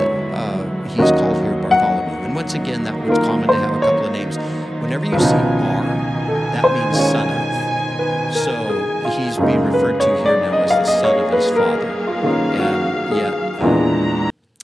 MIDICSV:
0, 0, Header, 1, 3, 480
1, 0, Start_track
1, 0, Key_signature, 6, "major"
1, 0, Tempo, 1048951
1, 449, Time_signature, 4, 2, 24, 8
1, 2849, Tempo, 1058201
1, 6512, End_track
2, 0, Start_track
2, 0, Title_t, "Upright piano"
2, 0, Program_c, 0, 0
2, 0, Control_c, 0, 64, 127
2, 0, Note_on_c, 0, 40, 45
2, 0, Note_on_c, 0, 52, 40
2, 0, Note_on_c, 0, 56, 43
2, 0, Note_on_c, 0, 61, 40
2, 0, Note_on_c, 0, 62, 41
2, 0, Note_on_c, 0, 66, 46
2, 0, Note_on_c, 0, 73, 65
2, 0, Note_on_c, 0, 76, 85
2, 439, Note_off_c, 0, 40, 0
2, 443, Note_off_c, 0, 52, 0
2, 443, Note_off_c, 0, 73, 0
2, 448, Note_off_c, 0, 61, 0
2, 448, Note_on_c, 0, 39, 47
2, 449, Note_off_c, 0, 56, 0
2, 450, Note_off_c, 0, 66, 0
2, 451, Note_on_c, 0, 51, 41
2, 452, Note_on_c, 0, 54, 40
2, 454, Note_on_c, 0, 61, 43
2, 456, Control_c, 0, 64, 0
2, 456, Note_on_c, 0, 66, 53
2, 458, Note_off_c, 0, 76, 0
2, 459, Note_off_c, 0, 62, 0
2, 467, Note_on_c, 0, 75, 65
2, 524, Control_c, 0, 64, 127
2, 767, Note_off_c, 0, 75, 0
2, 783, Note_on_c, 0, 78, 87
2, 875, Note_off_c, 0, 78, 0
2, 1397, Note_off_c, 0, 51, 0
2, 1404, Note_on_c, 0, 51, 39
2, 1411, Note_on_c, 0, 58, 37
2, 1418, Note_on_c, 0, 65, 42
2, 1427, Note_on_c, 0, 70, 71
2, 1571, Note_off_c, 0, 70, 0
2, 1596, Note_on_c, 0, 72, 78
2, 1736, Note_off_c, 0, 72, 0
2, 1749, Note_on_c, 0, 73, 85
2, 2345, Note_on_c, 0, 37, 58
2, 2355, Note_on_c, 0, 49, 52
2, 2365, Note_off_c, 0, 51, 0
2, 2366, Note_off_c, 0, 39, 0
2, 2368, Note_off_c, 0, 54, 0
2, 2369, Note_off_c, 0, 58, 0
2, 2369, Note_off_c, 0, 61, 0
2, 2369, Note_on_c, 0, 53, 52
2, 2370, Note_off_c, 0, 66, 0
2, 2372, Control_c, 0, 64, 0
2, 2373, Note_off_c, 0, 65, 0
2, 2381, Note_on_c, 0, 47, 53
2, 2393, Note_on_c, 0, 63, 63
2, 2459, Control_c, 0, 64, 127
2, 2467, Note_off_c, 0, 73, 0
2, 2874, Note_on_c, 0, 69, 50
2, 3016, Note_off_c, 0, 69, 0
2, 3036, Note_on_c, 0, 72, 70
2, 3164, Note_on_c, 0, 51, 41
2, 3168, Note_on_c, 0, 56, 33
2, 3172, Note_on_c, 0, 61, 36
2, 3177, Note_off_c, 0, 72, 0
2, 3177, Note_on_c, 0, 65, 40
2, 3196, Note_on_c, 0, 73, 67
2, 3649, Note_on_c, 0, 71, 40
2, 3813, Note_on_c, 0, 70, 44
2, 3897, Note_off_c, 0, 71, 0
2, 3910, Note_off_c, 0, 73, 0
2, 3968, Note_on_c, 0, 68, 44
2, 4111, Note_off_c, 0, 70, 0
2, 4122, Note_off_c, 0, 65, 0
2, 4129, Note_on_c, 0, 65, 48
2, 4217, Note_off_c, 0, 68, 0
2, 4278, Note_off_c, 0, 37, 0
2, 4278, Note_off_c, 0, 49, 0
2, 4278, Note_on_c, 0, 42, 47
2, 4283, Note_off_c, 0, 56, 0
2, 4285, Note_on_c, 0, 49, 42
2, 4289, Note_off_c, 0, 51, 0
2, 4290, Note_on_c, 0, 56, 41
2, 4291, Note_off_c, 0, 53, 0
2, 4293, Note_off_c, 0, 61, 0
2, 4295, Control_c, 0, 64, 0
2, 4295, Note_on_c, 0, 58, 40
2, 4296, Note_off_c, 0, 47, 0
2, 4297, Note_off_c, 0, 63, 0
2, 4304, Note_on_c, 0, 63, 50
2, 4377, Note_off_c, 0, 65, 0
2, 4379, Control_c, 0, 64, 127
2, 4441, Note_on_c, 0, 71, 70
2, 4560, Note_on_c, 0, 73, 77
2, 4599, Note_off_c, 0, 71, 0
2, 4663, Note_off_c, 0, 73, 0
2, 4677, Note_on_c, 0, 74, 80
2, 4762, Note_off_c, 0, 74, 0
2, 4799, Note_on_c, 0, 75, 68
2, 4881, Note_on_c, 0, 77, 79
2, 4889, Note_off_c, 0, 75, 0
2, 4932, Note_off_c, 0, 77, 0
2, 4958, Note_on_c, 0, 75, 77
2, 5032, Note_on_c, 0, 73, 80
2, 5099, Note_off_c, 0, 75, 0
2, 5138, Note_off_c, 0, 73, 0
2, 5161, Note_on_c, 0, 71, 68
2, 5244, Note_off_c, 0, 71, 0
2, 5269, Note_on_c, 0, 70, 80
2, 5453, Note_off_c, 0, 70, 0
2, 5500, Note_on_c, 0, 65, 44
2, 5569, Note_off_c, 0, 58, 0
2, 5570, Note_on_c, 0, 51, 43
2, 5575, Note_on_c, 0, 58, 37
2, 5579, Note_off_c, 0, 65, 0
2, 5579, Note_on_c, 0, 61, 38
2, 5585, Note_on_c, 0, 65, 44
2, 5737, Note_on_c, 0, 66, 47
2, 5973, Note_on_c, 0, 68, 48
2, 6113, Note_off_c, 0, 66, 0
2, 6197, Note_on_c, 0, 40, 51
2, 6203, Note_off_c, 0, 42, 0
2, 6203, Note_off_c, 0, 56, 0
2, 6203, Note_on_c, 0, 52, 52
2, 6206, Note_off_c, 0, 49, 0
2, 6209, Note_off_c, 0, 51, 0
2, 6210, Note_on_c, 0, 56, 49
2, 6212, Note_off_c, 0, 58, 0
2, 6213, Note_on_c, 0, 46, 51
2, 6214, Note_off_c, 0, 61, 0
2, 6215, Control_c, 0, 64, 0
2, 6216, Note_off_c, 0, 63, 0
2, 6217, Note_off_c, 0, 65, 0
2, 6219, Note_on_c, 0, 62, 60
2, 6297, Control_c, 0, 64, 127
2, 6311, Note_off_c, 0, 68, 0
2, 6512, Note_off_c, 0, 40, 0
2, 6512, Note_off_c, 0, 46, 0
2, 6512, Note_off_c, 0, 52, 0
2, 6512, Note_off_c, 0, 56, 0
2, 6512, Note_off_c, 0, 62, 0
2, 6512, End_track
3, 0, Start_track
3, 0, Title_t, "String section"
3, 0, Program_c, 1, 48
3, 0, Note_on_c, 1, 50, 70
3, 0, Note_on_c, 1, 54, 68
3, 0, Note_on_c, 1, 56, 57
3, 0, Note_on_c, 1, 64, 59
3, 435, Note_off_c, 1, 56, 0
3, 437, Note_off_c, 1, 50, 0
3, 439, Note_off_c, 1, 64, 0
3, 440, Note_on_c, 1, 63, 61
3, 445, Note_on_c, 1, 51, 71
3, 445, Note_on_c, 1, 58, 62
3, 2346, Note_off_c, 1, 54, 0
3, 2346, Note_off_c, 1, 58, 0
3, 2359, Note_on_c, 1, 47, 67
3, 2362, Note_on_c, 1, 80, 72
3, 4267, Note_off_c, 1, 47, 0
3, 4267, Note_off_c, 1, 63, 0
3, 4269, Note_off_c, 1, 51, 0
3, 4269, Note_off_c, 1, 80, 0
3, 4290, Note_on_c, 1, 68, 77
3, 4292, Note_on_c, 1, 54, 66
3, 4292, Note_on_c, 1, 63, 59
3, 4296, Note_on_c, 1, 58, 64
3, 5243, Note_off_c, 1, 63, 0
3, 5247, Note_on_c, 1, 77, 60
3, 6190, Note_off_c, 1, 68, 0
3, 6192, Note_off_c, 1, 54, 0
3, 6194, Note_off_c, 1, 58, 0
3, 6197, Note_off_c, 1, 77, 0
3, 6208, Note_on_c, 1, 62, 64
3, 6209, Note_on_c, 1, 64, 64
3, 6212, Note_on_c, 1, 56, 69
3, 6214, Note_on_c, 1, 82, 75
3, 6512, Note_off_c, 1, 56, 0
3, 6512, Note_off_c, 1, 62, 0
3, 6512, Note_off_c, 1, 64, 0
3, 6512, Note_off_c, 1, 82, 0
3, 6512, End_track
0, 0, End_of_file